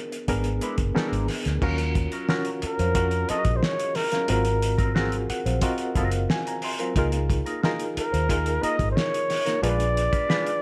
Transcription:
Already playing: B3 D4 F#4 G#4 A#4
0.12 muted clean electric guitar stroke, closed hi-hat
0.28 G#1 B3 D4 G#4 A#4, kick, closed hi-hat
0.44 muted clean electric guitar stroke, closed hi-hat
0.61 G#3 D4 E4 B4, closed hi-hat
0.78 F#1, muted clean electric guitar stroke, kick, closed hi-hat
0.94 G3 B3 C#4 D4 D#4 G#4 A4 A#4, muted fingered electric bass stroke, snare
1.08 G#3 D4 E4 A#4
1.12 G#1, closed hi-hat
1.28 snare, open hi-hat
1.45 D2, muted clean electric guitar stroke, snare, closed hi-hat
1.62 D#2 F#3 C#4 F4 F#4 A#4 C#5, kick, crash
1.78 muted clean electric guitar stroke, closed hi-hat
1.95 muted clean electric guitar stroke, kick, closed hi-hat
2.12 F#3 C#4 F4 A#4, closed hi-hat
2.28 F#3 C#4 F4 F#4 A#4, snare
2.45 closed hi-hat
2.62 A#4, muted clean electric guitar stroke, muted fingered electric bass stroke, closed hi-hat
2.79 F2 F#3 C#4 F4 C5, closed hi-hat
2.95 C#4 F4 F#4 A#4, kick, closed hi-hat
3.11 muted clean electric guitar stroke, closed hi-hat
3.28 F#3 C#4 F4 G#4 A#4 D#5, muted fingered electric bass stroke, closed hi-hat
3.45 A#1, kick, closed hi-hat
3.50 D#5
3.56 C5
3.63 C#5, muted clean electric guitar stroke, snare
3.72 F5
3.79 muted clean electric guitar stroke, closed hi-hat
3.95 A#4, snare, open hi-hat
4.12 F#3 C#4 F4 A#4, snare, closed hi-hat
4.28 G#1 F#3 C4 F4 F#4 A#4, closed hi-hat
4.45 muted clean electric guitar stroke, closed hi-hat
4.62 muted clean electric guitar stroke, closed hi-hat
4.78 F#3 C4 F4 A#4, kick, closed hi-hat
4.94 F#3 C4 F4 F#4 G#4 A#4, snare
5.12 closed hi-hat
5.29 F#5, muted clean electric guitar stroke, muted fingered electric bass stroke, closed hi-hat
5.46 A#1 F#3 C4 F4 C5, closed hi-hat
5.61 C4 F4 F#4 A#4 D#5, kick, closed hi-hat
5.78 F#5, muted clean electric guitar stroke, closed hi-hat
5.95 F#1 F#3 C4 F4 A#4 F5, kick, closed hi-hat
6.11 muted clean electric guitar stroke, closed hi-hat
6.29 G#5, muted clean electric guitar stroke, snare
6.46 A#5, muted clean electric guitar stroke, closed hi-hat
6.62 C6, open hi-hat
6.79 F#3 C4 F4 A#4, closed hi-hat
6.96 C#2 A#3 D#4 F4 G#4 A#4, kick, closed hi-hat
7.12 muted clean electric guitar stroke, closed hi-hat
7.29 muted clean electric guitar stroke, kick, closed hi-hat
7.46 A#3 D#4 F4 A#4, closed hi-hat
7.63 A#3 D#4 F4 G#4 A#4, snare
7.80 closed hi-hat
7.96 A#4, muted clean electric guitar stroke, muted fingered electric bass stroke, closed hi-hat
8.12 D#2 A#3 D#4 F4 C5, closed hi-hat
8.29 D#4 F4 G#4 A#4, kick, closed hi-hat
8.46 muted clean electric guitar stroke, closed hi-hat
8.62 A#3 D#4 F4 A#4 D#5, muted fingered electric bass stroke, closed hi-hat
8.79 G#1, kick, closed hi-hat
8.91 C5
8.95 C#5, muted clean electric guitar stroke, snare
9.12 muted clean electric guitar stroke, closed hi-hat
9.30 snare, open hi-hat
9.46 A#3 D#4 F4 A#4, snare, closed hi-hat
9.62 A#1 G#3 D4 F4 G#4 A#4 B4 D5, closed hi-hat
9.70 B4
9.79 muted clean electric guitar stroke, closed hi-hat
9.96 muted clean electric guitar stroke, closed hi-hat
10.12 G#3 D4 F4 B4, kick, closed hi-hat
10.29 G#3 D4 F4 G#4 B4, snare
10.47 closed hi-hat

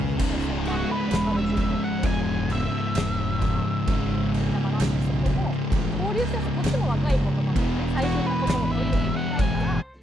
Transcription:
Already playing: C#2 C#3 C#4
0.17 C#1 C#2 G#2 C#3, kick, crash
0.65 F#4, crash
0.91 B4
1.11 E1, snare, crash
1.36 E5
1.57 kick, crash
1.84 F#5
2.03 E1 G#5, kick, crash
2.50 E5, crash
2.95 E1, snare, crash
3.42 kick, crash
3.87 G#1 C#2 G#2 C#3, kick, crash
4.34 crash
4.80 B1, snare, crash
5.26 kick, crash
5.71 A1, kick, crash
6.17 C#2, crash
6.63 F#1, snare, crash
7.10 kick, crash
7.55 E1 E2 B2 E3, kick, crash
8.02 F#4, crash
8.27 B4
8.46 G#1, snare, crash
8.72 E5
8.93 kick, crash
9.17 F#5
9.39 G#1 G#5, kick, crash

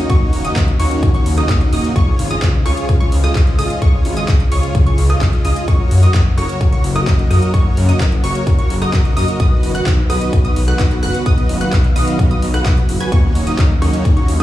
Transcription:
Already playing: C#3 A#3 D#4 F#4
0.10 D#2 A#3 C#4 D#4 F#4 C#5 C#6, kick, closed hi-hat
0.33 D#1, open hi-hat
0.45 A#3 C#4 D#4 F#4 D#5 D#6, closed hi-hat
0.56 D#2, kick, clap, closed hi-hat
0.68 closed hi-hat
0.79 D#2 A#3 C#4 D#4 F#4 C#5 C#6, open hi-hat
0.91 closed hi-hat
1.03 D#2, kick, closed hi-hat
1.14 A#3 C#4 D#4 F#4 C#5 C#6, closed hi-hat
1.26 D#2, open hi-hat
1.38 A#3 C#4 D#4 F#4 D#5 D#6, cross-stick, closed hi-hat
1.49 D#2, kick, clap, closed hi-hat
1.61 closed hi-hat
1.73 D#1 A#3 C#4 D#4 F#4 D#5 D#6, open hi-hat
1.84 closed hi-hat
1.96 C#2 F3 G#3 F4 G#4 C#5 C#6, kick, closed hi-hat
2.19 G#1, open hi-hat
2.31 F4 G#4 D#5 D#6, closed hi-hat
2.42 C#2, kick, clap, closed hi-hat
2.66 C#2 F4 G#4 C#5 C#6, cross-stick, open hi-hat
2.77 closed hi-hat
2.89 C#2, kick, closed hi-hat
3.00 F4 G#4 C#5 C#6, closed hi-hat
3.12 C#2, open hi-hat
3.24 F4 G#4 D#5 D#6, cross-stick, closed hi-hat
3.35 C#2, kick, clap, closed hi-hat
3.47 closed hi-hat
3.59 G#1 F4 G#4 D#5 D#6, cross-stick, open hi-hat
3.70 closed hi-hat
3.82 C#2 F4 G#4 C#5 C#6, kick, closed hi-hat
4.05 G#1, open hi-hat
4.17 F4 G#4 D#5 D#6, closed hi-hat
4.28 C#2, kick, clap, closed hi-hat
4.40 closed hi-hat
4.52 C#2 F4 G#4 C#5 C#6, open hi-hat
4.63 closed hi-hat
4.75 C#2, kick, closed hi-hat
4.86 F4 G#4 C#5 C#6, closed hi-hat
4.98 C#2, open hi-hat
5.10 F4 G#4 D#5 D#6, cross-stick, closed hi-hat
5.21 C#2, kick, clap, closed hi-hat
5.33 closed hi-hat
5.45 C#2 F4 G#4 D#5 D#6, open hi-hat
5.56 closed hi-hat
5.68 F#1 C#3 F#3 A#3 F#4 A#4 C#5 C#6, kick, closed hi-hat
5.91 F#2, open hi-hat
6.03 F#4 A#4 D#5 D#6, closed hi-hat
6.14 F#1, kick, clap, closed hi-hat
6.37 F#1 F#4 A#4 C#5 C#6, cross-stick, open hi-hat
6.49 closed hi-hat
6.61 F#1, kick, closed hi-hat
6.72 F#4 A#4 C#5 C#6, closed hi-hat
6.84 F#1, open hi-hat
6.96 F#4 A#4 D#5 D#6, cross-stick, closed hi-hat
7.07 F#1, kick, clap, closed hi-hat
7.19 closed hi-hat
7.30 F#2 F#4 A#4 D#5 D#6, cross-stick, open hi-hat
7.42 closed hi-hat
7.54 F#1 F#4 A#4 C#5 C#6, kick, closed hi-hat
7.77 F#2, open hi-hat
7.89 F#4 A#4 D#5 D#6, closed hi-hat
8.00 F#1, kick, clap, closed hi-hat
8.12 closed hi-hat
8.24 F#1 F#4 A#4 C#5 C#6, open hi-hat
8.35 closed hi-hat
8.47 F#1, kick, closed hi-hat
8.58 F#4 A#4 C#5 C#6, closed hi-hat
8.70 F#1, open hi-hat
8.82 F#4 A#4 D#5 D#6, cross-stick, closed hi-hat
8.93 F#1, kick, clap, closed hi-hat
9.05 closed hi-hat
9.17 F#2 F#4 A#4 D#5 D#6, open hi-hat
9.28 closed hi-hat
9.40 B1 D#3 F#3 B3 F#4 B4 D#5 D#6, kick, closed hi-hat
9.63 F#1, open hi-hat
9.75 F#4 B4 F#5 F#6, closed hi-hat
9.86 B1, kick, clap, closed hi-hat
10.10 B1 F#4 B4 D#5 D#6, cross-stick, open hi-hat
10.21 closed hi-hat
10.33 B1, kick, closed hi-hat
10.45 F#4 B4 D#5 D#6, closed hi-hat
10.56 B1, open hi-hat
10.68 F#4 B4 F#5 F#6, cross-stick, closed hi-hat
10.79 B1, kick, clap, closed hi-hat
10.91 closed hi-hat
11.03 F#1 F#4 B4 F#5 F#6, cross-stick, open hi-hat
11.14 closed hi-hat
11.26 B1 F#4 B4 D#5 F5 D#6, kick, closed hi-hat
11.38 closed hi-hat
11.49 F#1, open hi-hat
11.61 F#4 B4 F#5 F#6, closed hi-hat
11.73 B1, kick, clap, closed hi-hat
11.84 closed hi-hat
11.96 B1 F#4 B4 D#5 D#6, open hi-hat
12.08 closed hi-hat
12.19 B1, kick, closed hi-hat
12.31 F#4 B4 D#5 D#6, closed hi-hat
12.42 B1, open hi-hat
12.54 F#4 B4 F#5 F#6, cross-stick, closed hi-hat
12.66 B1, kick, clap, closed hi-hat
12.77 closed hi-hat
12.89 F#1, open hi-hat
13.00 F#4 B4 G#5 G#6, closed hi-hat
13.12 D#2 C#3 A#3 C#4 D#4 F#4 C#5 C#6, kick, closed hi-hat
13.35 D#1, open hi-hat
13.47 A#3 C#4 D#4 F#4 D#5 D#6, closed hi-hat
13.59 D#2, kick, clap, closed hi-hat
13.82 D#2 A#3 C#4 D#4 F#4 C#5 C#6, cross-stick, open hi-hat
13.94 closed hi-hat
14.05 D#2, kick, closed hi-hat
14.17 A#3 C#4 D#4 F#4 C#5 C#6, closed hi-hat
14.28 D#2, open hi-hat

